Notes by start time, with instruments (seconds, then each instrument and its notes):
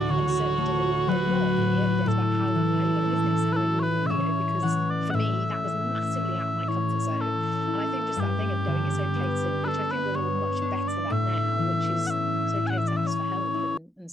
Already playing: ambient pad D2 A2 F#3, harp D2 A2 A3 E4, viola F#4, bagpipes D5
0.08 harp D3, bagpipes C#5
0.58 harp A3
1.07 harp F#3, bagpipes B4
1.57 harp A2
2.05 harp A2, ambient pad E3 C#4, viola E4, bagpipes A4
2.55 harp E3
3.05 harp A3
3.53 harp E4, bagpipes A4 B4
3.80 bagpipes B4 C#5
4.07 harp C#4 E5, bagpipes E5
4.11 bagpipes C#5
4.63 harp E3 F#5
4.91 bagpipes D5
5.10 ambient pad A2 E3 C#4, harp A2, bagpipes F#5
5.15 bagpipes E5
5.64 harp E3
6.17 harp C#4
6.68 harp E4, bagpipes C#5
7.17 harp C#4, bagpipes A4
7.67 harp E4
8.16 harp G2, ambient pad G2 D3 B3, bagpipes G4
8.67 harp D3
9.15 harp B3
9.64 harp D4, bagpipes B4
9.68 bagpipes A4
9.91 bagpipes B4
10.14 harp B3, bagpipes C#5
10.62 harp D4
10.88 bagpipes D5
11.10 harp A2, ambient pad A2 E3 C#4, bagpipes E5
11.59 harp E3
12.07 harp C#4, bagpipes E5 F#5
12.56 harp E4
12.67 bagpipes F#5 G#5
12.78 bagpipes E5
12.88 bagpipes D5
12.97 bagpipes E5
13.05 harp C#4, bagpipes C#5
13.54 harp E4